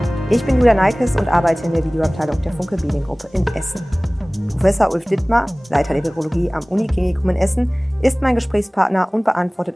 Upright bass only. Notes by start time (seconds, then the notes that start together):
Already playing: G#1
0.49 C#2
1.07 G#1
2.04 F2
2.32 E2
2.78 E2
3.35 B1
3.92 E2
4.33 G#2
4.49 B1
6.89 C#2